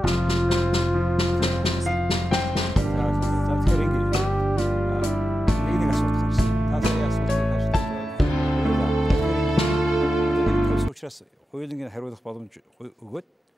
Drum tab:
CC |------------|------------|------------|x-----------|
RD |------------|------------|------------|--x-x-x-x-x-|
HH |------------|x-x-x-x-x-x-|x-x-x-x-x-x-|------------|
SD |oooo-ooo-ooo|------r-r---|------r-----|------o-----|
BD |------------|o---o-------|o---o-----o-|o---o-------|